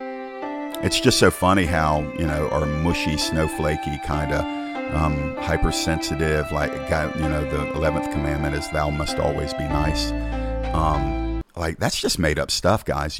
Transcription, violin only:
Already playing: G4
0.42 E5
1.04 D5
1.65 C5
2.28 D5
2.89 A5
3.52 G5
4.14 F5
4.75 C5
5.39 G5
6.00 E5
6.62 D5
7.24 C5
7.85 G5
8.47 F5
9.10 E5
9.70 A5
10.63 G5

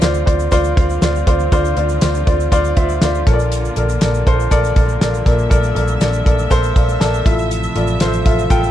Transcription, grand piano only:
Already playing: D3 C5 D5
0.00 F4 C5 D5
0.26 F4 C5 D5
0.52 F4 C5 D5
0.77 F4 C5 F5
1.02 F4 C5 D5
1.27 F4 C5 D5
1.52 D3 F4 C5 D5
1.77 F4 C5 D5
2.02 F4 C5 D5
2.26 F4 C5 D5
2.52 F4 C5 D5
2.77 F4 C5 E5
3.02 F4 C5 D5
3.27 A#2 A4 A#4 C#5
3.33 D5
3.76 A4 A#4 D5
4.01 A4 A#4 D5
4.27 A4 A#4 C5
4.51 A4 A#4 D5
4.76 A4 A#4 D5
5.01 A4 A#4 D5
5.26 A#2 A4 A#4 D5
5.50 A4 A#4 D5
5.75 A4 A#4 D5
6.01 A4 A#4 D5
6.26 A4 A#4 D5
6.50 A4 A#4 C5
6.76 A4 A#4 D5 F5
7.00 A4 A#4 D5 A5
7.26 A2 F4 A4 E5
7.75 F4 A4 D5
8.00 F4 A4 C5
8.25 F4 A4 E5
8.50 F4 A4 G5

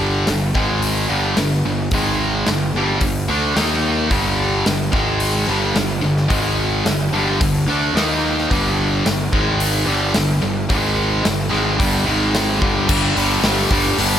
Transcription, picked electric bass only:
Already playing: G1
0.29 G1
0.55 G#1
1.10 G1
1.38 G1
1.65 G1
1.92 G#1
2.47 G1
2.74 G1
3.01 G1
3.29 D2
3.56 D#2
4.11 G1
4.67 G1
4.93 G#1
5.48 G1
5.75 G1
6.04 G1
6.30 G#1
6.85 G1
7.13 G1
7.41 G1
7.67 D2
7.93 D#2
8.51 G1
9.05 G1
9.32 G#1
9.87 G1
10.15 G1
10.43 G1
10.70 G#1
11.26 G1
11.53 G#1
11.80 G1
12.07 G#1
12.62 G1
12.89 G1
13.16 G1
13.43 G1
13.71 G1
13.98 G1

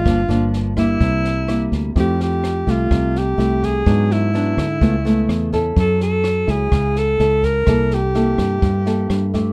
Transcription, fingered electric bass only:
0.05 G1
0.29 G1
1.01 C2
1.72 D2
1.96 F2
2.67 C2
2.91 C2
3.38 C2
3.86 G#2
4.57 D3
4.81 C#2
5.29 E2
5.76 F#2
6.48 C#2
6.72 C#2
7.20 C#2
7.67 C2
8.38 G2
8.62 G2
9.10 G2

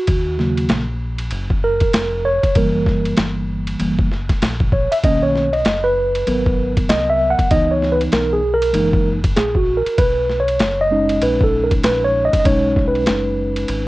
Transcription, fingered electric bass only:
0.08 D#2
0.70 A#1
1.32 F#1
1.94 F1
2.56 F#1
3.18 G1
3.80 F#1
4.42 A#1
5.04 B1
5.66 F#1
6.28 G#1
6.89 C2
7.51 C#2
8.13 B1
8.75 F#1
9.36 A#1
9.98 B1
10.60 F#1
11.22 A#1
11.84 A#1
12.46 B1
13.08 F#1
13.69 G#1

